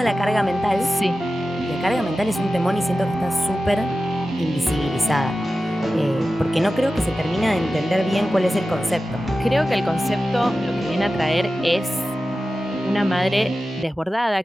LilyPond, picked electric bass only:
\new Staff \with { instrumentName = "Picked electric bass" } { \clef bass \time 6/8 \key f \dorian \tempo 4. = 52 r2. | r2. | a,,8 a,,4.~ a,,16 a,,16 a,,8 | r8 e,8 r4 r16 a,16 r16 b,,16 |
c,8 c,4.~ c,16 c,16 c,16 r16 | r2. | }